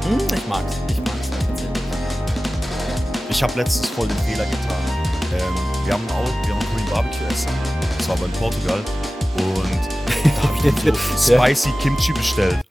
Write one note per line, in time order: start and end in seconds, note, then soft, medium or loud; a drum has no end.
0.00 0.35 G1 medium
0.00 0.73 A#3 loud
0.00 0.73 D4 medium
0.00 0.02 F4 medium
0.00 0.52 F4 medium
0.00 0.03 G4 medium
0.00 0.53 G4 medium
0.00 0.04 D5 loud
0.00 closed hi-hat medium
0.04 0.53 D5 medium
0.11 closed hi-hat soft
0.11 high conga medium
0.19 closed hi-hat medium
0.19 closed hi-hat loud
0.28 closed hi-hat soft
0.36 snare loud
0.36 closed hi-hat medium
0.52 0.73 G1 loud
0.52 1.38 C4 medium
0.52 1.38 D#4 medium
0.52 1.39 F4 medium
0.52 1.39 G#4 medium
0.52 closed hi-hat medium
0.52 open hi-hat medium
0.52 high conga medium
0.56 1.40 D#5 medium
0.71 0.87 F1 loud
0.71 closed hi-hat medium
0.89 1.39 C2 medium
0.89 kick loud
0.89 closed hi-hat medium
0.98 high conga loud
1.06 snare loud
1.06 closed hi-hat medium
1.15 snare medium
1.24 closed hi-hat medium
1.32 snare soft
1.39 1.91 F1 loud
1.39 1.89 C4 medium
1.39 1.90 D#4 medium
1.39 1.91 F4 medium
1.39 1.91 G#4 medium
1.39 1.92 D#5 medium
1.39 kick loud
1.39 closed hi-hat medium
1.49 high conga medium
1.58 closed hi-hat medium
1.58 closed hi-hat loud
1.75 snare loud
1.75 closed hi-hat loud
1.75 closed hi-hat medium
1.91 2.17 F1 loud
1.91 2.76 C4 medium
1.91 2.77 D#4 medium
1.91 2.77 F4 medium
1.91 2.78 G#4 medium
1.91 snare soft
1.91 closed hi-hat medium
1.91 open hi-hat medium
1.91 high conga medium
1.95 2.78 D#5 loud
2.10 snare soft
2.10 closed hi-hat medium
2.10 closed hi-hat loud
2.19 2.64 G#1 medium
2.27 kick loud
2.27 snare soft
2.27 closed hi-hat medium
2.27 closed hi-hat loud
2.36 snare soft
2.36 closed hi-hat soft
2.36 high conga medium
2.44 snare loud
2.44 closed hi-hat medium
2.54 kick medium
2.54 snare soft
2.62 3.13 F1 medium
2.62 snare loud
2.62 closed hi-hat medium
2.62 closed hi-hat loud
2.71 snare loud
2.71 closed hi-hat medium
2.77 3.28 C4 medium
2.77 3.29 D#4 medium
2.77 3.29 F4 medium
2.77 3.30 G#4 medium
2.77 snare loud
2.77 closed hi-hat medium
2.82 3.30 D#5 medium
2.88 snare loud
2.88 closed hi-hat medium
2.88 high conga medium
2.97 kick medium
2.97 closed hi-hat medium
2.97 closed hi-hat loud
3.06 closed hi-hat soft
3.14 snare loud
3.14 closed hi-hat loud
3.14 closed hi-hat medium
3.29 3.47 F1 loud
3.29 4.15 C4 medium
3.29 4.15 D#4 medium
3.29 4.16 F4 medium
3.29 4.17 G#4 medium
3.29 snare medium
3.29 closed hi-hat medium
3.29 open hi-hat medium
3.29 high conga medium
3.33 4.17 D#5 medium
3.49 snare soft
3.49 closed hi-hat loud
3.49 closed hi-hat medium
3.66 kick loud
3.66 closed hi-hat medium
3.66 closed hi-hat loud
3.75 high conga medium
3.83 snare loud
3.83 closed hi-hat medium
3.92 snare medium
4.01 4.16 G#1 medium
4.01 closed hi-hat loud
4.01 closed hi-hat medium
4.09 snare loud
4.09 snare soft
4.09 closed hi-hat medium
4.16 4.69 C2 loud
4.16 4.67 A#3 medium
4.16 4.68 C4 medium
4.16 4.68 D#4 medium
4.16 4.68 G4 medium
4.16 4.69 C5 medium
4.16 4.55 F5 medium
4.16 kick loud
4.16 closed hi-hat medium
4.16 crash loud
4.35 closed hi-hat loud
4.35 closed hi-hat medium
4.35 ride medium
4.53 4.87 G5 loud
4.53 snare loud
4.53 closed hi-hat medium
4.68 4.95 C2 loud
4.68 5.54 A#3 medium
4.68 5.54 C4 medium
4.68 5.55 D#4 medium
4.68 5.55 G4 medium
4.68 snare medium
4.68 closed hi-hat loud
4.68 open hi-hat medium
4.68 ride medium
4.72 5.56 C5 loud
4.87 5.20 A#5 loud
4.87 snare soft
4.87 closed hi-hat medium
4.87 closed hi-hat loud
4.96 5.41 D#2 medium
5.05 kick loud
5.05 snare soft
5.05 closed hi-hat loud
5.05 closed hi-hat medium
5.05 ride medium
5.13 snare medium
5.13 closed hi-hat soft
5.22 snare loud
5.22 closed hi-hat medium
5.31 kick medium
5.39 5.90 C2 medium
5.39 5.88 C6 loud
5.39 snare soft
5.39 closed hi-hat medium
5.39 ride medium
5.55 6.06 A#3 medium
5.55 6.06 C4 medium
5.55 6.07 D#4 medium
5.55 6.07 G4 medium
5.55 6.08 C5 medium
5.55 closed hi-hat medium
5.65 closed hi-hat soft
5.74 closed hi-hat medium
5.74 closed hi-hat loud
5.74 ride medium
5.84 closed hi-hat soft
5.91 snare loud
5.91 closed hi-hat loud
5.91 closed hi-hat medium
6.07 6.28 C2 loud
6.07 6.93 A#3 medium
6.07 6.93 C4 medium
6.07 6.93 D#4 medium
6.07 6.94 G4 medium
6.07 6.94 C5 medium
6.07 6.98 A#5 loud
6.07 closed hi-hat medium
6.07 open hi-hat medium
6.07 ride medium
6.26 6.42 G1 loud
6.26 snare soft
6.26 closed hi-hat medium
6.44 6.94 G1 medium
6.44 kick loud
6.44 closed hi-hat loud
6.44 closed hi-hat medium
6.44 ride medium
6.60 snare loud
6.60 closed hi-hat medium
6.70 snare medium
6.78 closed hi-hat medium
6.78 ride medium
6.87 snare soft
6.87 snare medium
6.94 7.46 C2 loud
6.94 7.45 A#3 medium
6.94 7.45 C4 medium
6.94 7.46 D#4 medium
6.94 7.46 G4 medium
6.94 7.47 C5 medium
6.94 7.32 G5 loud
6.94 kick loud
6.94 closed hi-hat medium
7.13 closed hi-hat medium
7.13 ride medium
7.30 7.59 F5 loud
7.30 snare loud
7.30 closed hi-hat medium
7.46 7.72 C2 loud
7.46 8.15 A#3 medium
7.46 8.16 C4 medium
7.46 8.16 D#4 medium
7.46 8.17 G4 medium
7.46 snare loud
7.46 snare medium
7.46 closed hi-hat medium
7.46 ride medium
7.50 8.17 C5 loud
7.58 7.66 G#5 medium
7.65 8.17 G5 medium
7.65 snare soft
7.65 closed hi-hat medium
7.74 8.18 D#2 medium
7.82 kick loud
7.82 snare loud
7.82 closed hi-hat medium
7.82 ride medium
7.90 snare loud
7.90 snare medium
7.90 closed hi-hat medium
7.99 snare loud
7.99 closed hi-hat medium
8.08 kick medium
8.08 snare loud
8.08 closed hi-hat medium
8.17 8.68 G1 medium
8.17 snare soft
8.17 closed hi-hat medium
8.17 ride medium
8.32 8.83 A#3 medium
8.32 8.84 D4 medium
8.32 8.84 F4 medium
8.32 8.85 G4 medium
8.32 closed hi-hat medium
8.36 8.85 D5 medium
8.42 closed hi-hat soft
8.51 closed hi-hat medium
8.51 ride medium
8.61 closed hi-hat soft
8.68 snare loud
8.68 closed hi-hat medium
8.84 9.02 G1 loud
8.84 9.70 A#3 medium
8.84 9.70 D4 medium
8.84 9.71 F4 medium
8.84 9.71 G4 medium
8.84 closed hi-hat medium
8.84 open hi-hat medium
8.84 ride medium
8.88 9.72 D5 medium
9.03 snare soft
9.03 closed hi-hat loud
9.03 closed hi-hat medium
9.21 kick loud
9.21 closed hi-hat medium
9.21 ride medium
9.38 snare loud
9.38 closed hi-hat medium
9.46 snare medium
9.56 9.71 A#1 loud
9.56 closed hi-hat medium
9.56 ride medium
9.64 snare soft
9.71 10.24 G1 loud
9.71 10.22 A#3 medium
9.71 10.22 D4 medium
9.71 10.23 F4 medium
9.71 10.24 G4 medium
9.71 10.05 A5 loud
9.71 kick loud
9.71 closed hi-hat medium
9.75 10.24 D5 medium
9.90 closed hi-hat medium
9.90 ride medium
10.07 10.40 A#5 loud
10.07 snare loud
10.07 closed hi-hat medium
10.23 10.50 G1 loud
10.23 11.08 A#3 medium
10.23 11.09 D4 medium
10.23 11.10 F4 medium
10.23 11.10 G4 medium
10.23 11.11 D5 loud
10.23 snare soft
10.23 closed hi-hat medium
10.23 open hi-hat medium
10.23 ride medium
10.42 10.75 C6 loud
10.42 snare soft
10.42 closed hi-hat medium
10.42 closed hi-hat loud
10.51 10.96 A#1 medium
10.60 kick loud
10.60 snare soft
10.60 closed hi-hat medium
10.60 ride medium
10.69 snare soft
10.69 closed hi-hat soft
10.76 snare loud
10.76 closed hi-hat loud
10.76 closed hi-hat medium
10.86 10.95 E6 medium
10.86 kick medium
10.94 11.45 G1 medium
10.94 11.46 D6 loud
10.94 snare soft
10.94 closed hi-hat medium
10.94 ride medium
11.09 11.61 A#3 medium
11.09 11.61 D4 medium
11.09 11.62 F4 medium
11.09 11.62 G4 medium
11.09 11.62 D5 medium
11.09 closed hi-hat medium
11.20 closed hi-hat soft
11.29 closed hi-hat medium
11.29 ride medium
11.38 closed hi-hat soft
11.46 snare loud
11.46 closed hi-hat medium
11.61 11.83 G1 loud
11.61 12.47 C4 medium
11.61 12.48 D#4 medium
11.61 12.48 F4 medium
11.61 12.49 G#4 medium
11.61 12.52 C6 loud
11.61 closed hi-hat medium
11.61 open hi-hat medium
11.61 ride medium
11.65 12.49 D#5 loud
11.81 11.97 F1 medium
11.81 snare soft
11.81 closed hi-hat loud
11.81 closed hi-hat medium
11.98 12.49 C2 medium
11.98 kick loud
11.98 closed hi-hat loud
11.98 closed hi-hat medium
11.98 ride medium
12.16 snare loud
12.16 closed hi-hat medium
12.25 snare medium
12.33 closed hi-hat medium
12.33 ride medium
12.41 snare soft
12.49 12.62 F1 loud
12.49 12.62 C4 medium
12.49 12.62 D#4 medium
12.49 12.62 F4 medium
12.49 12.62 G#4 medium
12.49 12.62 G#5 loud
12.49 kick loud
12.49 closed hi-hat medium
12.53 12.62 D#5 medium